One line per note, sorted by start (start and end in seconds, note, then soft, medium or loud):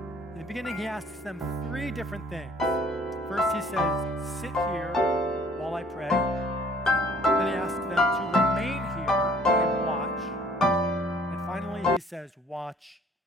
0.00 1.34 D2 soft
0.00 1.00 G3 medium
0.00 1.34 F4 soft
0.00 1.35 C5 soft
0.00 1.35 D5 soft
0.00 1.36 E5 soft
0.65 1.36 F6 soft
0.65 1.38 C7 soft
0.71 1.39 D7 soft
1.41 2.59 D2 soft
2.60 3.75 C4 soft
2.60 3.75 E4 soft
2.60 3.75 F#4 soft
2.60 3.75 A4 soft
2.60 3.36 B4 medium
2.60 3.35 E5 medium
2.60 3.36 G5 medium
2.60 3.39 B5 medium
3.38 3.76 E5 medium
3.38 3.76 A5 medium
3.38 3.76 C6 medium
3.38 3.78 E6 medium
3.76 4.92 D2 soft
3.76 4.53 D5 medium
3.76 4.53 G5 medium
3.76 4.53 B5 medium
3.76 4.56 D6 medium
4.55 4.93 C5 medium
4.55 4.93 F5 medium
4.55 4.93 A5 medium
4.55 4.95 C6 medium
4.95 6.09 C4 soft
4.95 6.09 F4 soft
4.95 6.09 G4 soft
4.95 6.08 A4 medium
4.95 6.08 D5 medium
4.95 6.08 F5 medium
4.95 6.10 A5 medium
6.10 7.22 C2 medium
6.10 6.84 C5 medium
6.10 6.84 F5 medium
6.10 6.84 A5 medium
6.10 6.86 C6 medium
6.86 7.23 G5 medium
6.86 7.23 C6 medium
6.86 7.23 E6 medium
6.86 7.25 G6 medium
7.24 8.31 B3 soft
7.24 8.32 D4 soft
7.24 8.32 E4 soft
7.24 8.32 G4 soft
7.24 7.95 E5 medium
7.24 7.95 A5 medium
7.24 7.95 C6 medium
7.24 7.98 E6 loud
7.97 8.32 F5 medium
7.97 8.32 B5 medium
7.97 8.33 D6 medium
7.97 8.35 F6 loud
8.34 9.44 C2 medium
8.34 9.05 E5 medium
8.34 9.05 A5 medium
8.34 9.05 C6 medium
8.34 9.09 E6 loud
9.08 9.45 D5 medium
9.08 9.44 G5 medium
9.08 9.44 B5 medium
9.08 9.46 D6 loud
9.45 10.58 A3 soft
9.45 10.58 B3 soft
9.45 10.58 E4 medium
9.45 10.58 A4 medium
9.45 10.57 C5 medium
9.45 10.58 F5 medium
9.45 10.58 A5 medium
9.45 10.61 C6 loud
10.61 11.82 F2 medium
10.61 11.81 D5 medium
10.61 11.81 G5 medium
10.61 11.81 B5 medium
10.61 11.85 D6 loud
11.84 11.97 A3 soft
11.84 11.97 C4 soft
11.84 11.97 F4 soft
11.84 11.97 G4 medium
11.84 11.97 C5 medium
11.84 11.97 F5 medium
11.84 11.97 A5 medium
11.84 11.97 C6 loud